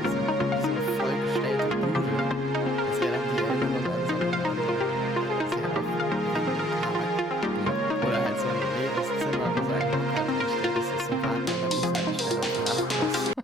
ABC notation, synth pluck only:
X:1
M:4/4
L:1/16
Q:1/4=126
K:Fm
V:1 name="Synth pluck"
[D,A,B,DFB]3 [D,A,B,DFB] z8 z2 [A,B,DFA]2 | [D,B,CDFc]3 [D,B,CDFc] z8 z2 [D,B,CDFB]2 | [F,FAc]3 [F,FAc] z8 z2 [E,FAB]2 | [F,B,EFB]3 [G,B,EFB] z8 z2 [G,B,EFG]2 |
[D,A,B,DFB]3 [D,A,B,DFB] z8 z2 [A,B,DFA]2 | [D,B,CDFc]3 [D,B,CDFc] z8 z2 [D,B,CDFB]2 | [F,CFA]3 [F,CFA] z8 z2 [CFG]2 |]